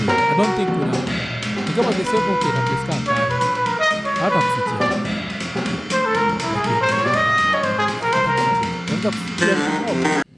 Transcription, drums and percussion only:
0.08 snare
0.18 kick, ride
0.43 kick, hi-hat pedal, ride
0.68 mid tom
0.82 mid tom
0.93 snare, hi-hat pedal
1.07 kick, crash
1.17 kick
1.42 kick, hi-hat pedal, ride
1.57 snare
1.67 kick, ride
1.81 snare
1.92 kick, hi-hat pedal, ride
2.06 ride
2.17 kick, ride
2.41 kick, hi-hat pedal, ride
2.56 ride
2.66 kick, ride
2.91 kick, hi-hat pedal, ride
3.06 ride
3.16 kick, ride
3.31 ride
3.41 kick, hi-hat pedal, ride
3.55 ride
3.66 kick, ride
3.90 kick, hi-hat pedal, ride
4.05 ride
4.16 kick, ride
4.41 kick, hi-hat pedal, ride
4.55 ride
4.80 snare
4.91 snare, hi-hat pedal
5.05 kick, crash
5.16 kick
5.30 ride
5.40 kick, hi-hat pedal, ride
5.56 snare
5.66 kick, ride
5.90 kick, hi-hat pedal, ride
6.14 kick, ride
6.29 kick, ride
6.40 kick, hi-hat pedal, ride
6.64 kick, ride
6.89 kick, hi-hat pedal, ride
6.97 snare
7.06 snare
7.13 kick, ride
7.38 kick, hi-hat pedal, ride
7.53 ride
7.63 kick, ride
7.88 kick, hi-hat pedal, ride
8.02 ride
8.12 kick, ride
8.37 kick, snare, hi-hat pedal, ride
8.52 kick
8.63 kick, ride
8.87 kick, hi-hat pedal, ride
9.02 ride
9.12 kick, ride
9.27 ride
9.38 kick, hi-hat pedal, ride
9.52 ride
9.62 kick
9.87 kick, hi-hat pedal, ride
10.02 ride
10.12 kick, ride

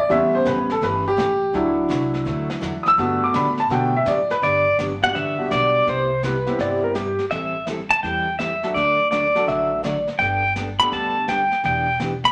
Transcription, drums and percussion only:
0.10 brush sweep, kick, snare
0.45 kick, snare, hi-hat pedal
0.70 snare
0.82 brush sweep, kick, snare
1.18 kick, snare, hi-hat pedal
1.54 brush sweep, kick, snare
1.90 kick, snare, hi-hat pedal
2.14 snare
2.26 brush sweep, kick, snare
2.50 snare
2.62 kick, snare, hi-hat pedal
2.86 snare
2.98 brush sweep, kick, snare
3.34 kick, snare, hi-hat pedal
3.58 snare
3.70 brush sweep, kick, snare
4.06 kick, snare, hi-hat pedal
4.30 snare
4.42 brush sweep, kick, snare
4.79 kick, snare, hi-hat pedal
5.02 snare
5.15 brush sweep, kick, snare
5.51 kick, snare, hi-hat pedal
5.87 brush sweep, kick, snare
6.23 kick, snare, hi-hat pedal
6.46 snare
6.59 brush sweep, kick, snare
6.95 kick, snare, hi-hat pedal
7.19 snare
7.30 brush sweep, kick, snare
7.67 kick, snare, hi-hat pedal
7.91 snare
8.03 brush sweep, kick, snare
8.39 kick, snare, hi-hat pedal
8.63 snare
8.75 brush sweep, kick, snare
9.11 kick, snare, hi-hat pedal
9.35 snare
9.48 brush sweep, kick, snare
9.84 kick, snare, hi-hat pedal
10.07 snare
10.20 brush sweep, kick, snare
10.56 kick, snare, hi-hat pedal
10.80 snare
10.92 brush sweep, kick, snare
11.28 kick, snare, hi-hat pedal
11.52 snare
11.64 brush sweep, kick, snare
12.00 kick, snare, hi-hat pedal
12.24 snare

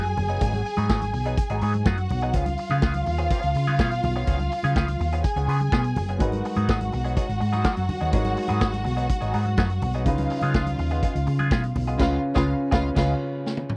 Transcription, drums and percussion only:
0.05 closed hi-hat
0.17 open hi-hat, high conga, low conga
0.29 closed hi-hat
0.41 kick, closed hi-hat, low conga
0.53 closed hi-hat, muted conga, high conga
0.66 open hi-hat
0.77 closed hi-hat, high conga
0.90 kick, snare, muted conga
1.02 closed hi-hat, high conga
1.13 open hi-hat, low conga
1.26 closed hi-hat
1.37 kick, closed hi-hat
1.49 closed hi-hat, muted conga
1.61 open hi-hat
1.73 closed hi-hat, high conga
1.86 kick, snare, high conga
1.97 closed hi-hat, muted conga
2.09 open hi-hat, high conga, low conga
2.21 closed hi-hat
2.33 kick, closed hi-hat, low conga
2.46 closed hi-hat, muted conga, high conga
2.57 open hi-hat
2.70 closed hi-hat, high conga
2.82 kick, snare, muted conga
2.94 closed hi-hat, muted conga, high conga
3.06 open hi-hat, low conga
3.19 closed hi-hat
3.30 kick, closed hi-hat
3.43 closed hi-hat
3.54 open hi-hat
3.67 closed hi-hat, high conga
3.79 kick, snare, muted conga, high conga
3.91 closed hi-hat, muted conga
4.03 open hi-hat, high conga, low conga
4.16 closed hi-hat
4.27 kick, closed hi-hat, muted conga, low conga
4.40 closed hi-hat, high conga
4.52 open hi-hat
4.63 closed hi-hat, high conga
4.76 kick, snare, muted conga
4.88 closed hi-hat, high conga
5.00 open hi-hat, low conga
5.12 closed hi-hat
5.24 kick, closed hi-hat
5.36 closed hi-hat, muted conga
5.49 open hi-hat
5.60 closed hi-hat, high conga
5.72 kick, snare, muted conga, high conga
5.84 closed hi-hat
5.96 open hi-hat, high conga, low conga
6.08 closed hi-hat
6.20 kick, closed hi-hat, low conga
6.32 closed hi-hat, muted conga, high conga
6.45 open hi-hat
6.56 closed hi-hat, high conga
6.69 kick, snare, muted conga
6.81 closed hi-hat, muted conga, high conga
6.92 open hi-hat, low conga
7.05 closed hi-hat
7.17 kick, closed hi-hat, muted conga
7.29 closed hi-hat
7.41 open hi-hat
7.53 closed hi-hat, high conga
7.64 kick, snare, muted conga, high conga
7.77 closed hi-hat
7.89 open hi-hat, high conga, low conga
8.01 closed hi-hat
8.13 kick, closed hi-hat, muted conga, low conga
8.25 closed hi-hat, muted conga, high conga
8.37 open hi-hat
8.48 closed hi-hat, high conga
8.61 kick, snare, muted conga
8.73 closed hi-hat, muted conga, high conga
8.84 open hi-hat, low conga
8.98 closed hi-hat
9.09 kick, closed hi-hat, muted conga
9.21 closed hi-hat, muted conga
9.34 open hi-hat
9.45 closed hi-hat, high conga
9.57 kick, snare, muted conga, high conga
9.70 closed hi-hat
9.81 open hi-hat, high conga, low conga
9.93 closed hi-hat
10.06 kick, closed hi-hat, muted conga, low conga
10.18 closed hi-hat, muted conga, high conga
10.30 open hi-hat
10.42 closed hi-hat, high conga
10.54 kick, snare
10.66 closed hi-hat, high conga
10.78 open hi-hat, low conga
10.91 closed hi-hat
11.03 kick, closed hi-hat
11.16 closed hi-hat
11.27 open hi-hat
11.39 closed hi-hat, high conga
11.51 kick, snare, high conga
11.63 closed hi-hat, muted conga
11.75 open hi-hat, high conga, low conga
11.87 closed hi-hat
12.00 kick, snare, crash
12.36 kick, snare
12.72 kick, snare
12.96 kick, snare, crash
13.46 snare
13.57 high tom
13.69 mid tom

